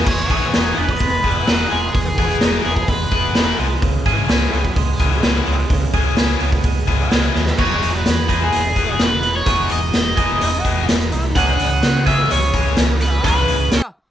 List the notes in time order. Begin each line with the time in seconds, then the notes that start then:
0.07 E1 E3 C#5, kick, crash
0.30 B1 B3 E4 G#4, kick, open hi-hat
0.53 E1 B3 D#4 E4 G#4, snare, open hi-hat
0.77 E1 B3 B4, open hi-hat
0.89 kick
1.00 E1 G#3, kick, open hi-hat
1.23 E1 B3 E4 G#4, kick, open hi-hat
1.47 E1 B3 D#4 E4 G#4, snare, open hi-hat
1.71 E1 G#3 G#4, open hi-hat
1.94 E1 E3, kick, open hi-hat
2.18 E1 B3 E4 G#4, kick, open hi-hat
2.41 E1 B3 D#4 E4 G#4, snare, open hi-hat
2.64 E1 B3 G#4, open hi-hat
2.76 kick
2.88 E1 G#3 B4, kick, open hi-hat
3.12 E1 B3 E4 G#4, kick, open hi-hat
3.35 E1 B3 D#4 E4 G#4, snare, open hi-hat
3.59 C2 G#3, open hi-hat
3.82 C#2 C#3, kick, open hi-hat
4.06 G#2 G#3 C#4 E4 G#4, kick, open hi-hat
4.29 C#2 G#3 C#4 E4 G#4, snare, open hi-hat
4.53 C#2 B3, open hi-hat
4.65 kick
4.76 C#2 G#3, kick, open hi-hat
4.99 C#2 G#3 B3 C#4 E4 G#4, kick, open hi-hat
5.23 C#2 G#3 C#4 E4 G#4, snare, open hi-hat
5.46 C#2 G#3, open hi-hat
5.70 C#2 C#3, kick, open hi-hat
5.93 C#2 G#3 C#4 E4 G#4, kick, open hi-hat
6.17 C#2 G#3 C#4 E4 G#4, snare, open hi-hat
6.40 C#2 B3, open hi-hat
6.52 kick
6.63 C#2 G#3, kick, open hi-hat
6.87 C#2 G#3 B3 C#4 E4 G#4, kick, open hi-hat
7.11 C#2 G#3 C#4 E4 G#4, snare, open hi-hat
7.35 D#2 G#3, snare
7.46 snare
7.58 E1 E3 G#3 B3 D#4 E4 G#4 C#5, kick, crash
7.83 E1, closed hi-hat
7.96 B4
8.06 E2, snare, closed hi-hat
8.28 E3 G#3 B3 D#4 E4 G#4, kick, closed hi-hat
8.44 G#4
8.53 E1, closed hi-hat
8.76 E1 B3 E4 G#4, kick, closed hi-hat
8.91 G#4
8.99 E1 B4, snare, closed hi-hat
9.23 closed hi-hat
9.36 C#5
9.46 E1 E3 G#3 B3 D#4 E4 G#4, kick, closed hi-hat
9.70 E1 D#5, closed hi-hat
9.94 E1, snare, closed hi-hat
10.17 E1 E3 G#3 B3 D#4 E4 G#4, kick, closed hi-hat
10.41 E1, closed hi-hat
10.65 E1 B3 E4 G#4, kick, closed hi-hat
10.89 E1, snare, closed hi-hat
11.12 C2, closed hi-hat
11.35 C#2 C#3 E3 G#3 B3 C#4 G#4 F#5, kick, closed hi-hat
11.59 C#2, closed hi-hat
11.83 C#3, snare, closed hi-hat
12.06 C#3 E3 G#3 B3 C#4 G#4 E5, kick, closed hi-hat
12.30 C#2 C#5, closed hi-hat
12.54 C#2 E3 G#3 C#4 G#4, kick, closed hi-hat
12.77 C#2, snare, closed hi-hat
13.01 B4, closed hi-hat
13.23 C#2 C#3 E3 G#3 B3 C#4 G#4 B4, kick, closed hi-hat
13.48 C#2, closed hi-hat
13.72 C#2, snare, closed hi-hat
13.79 A4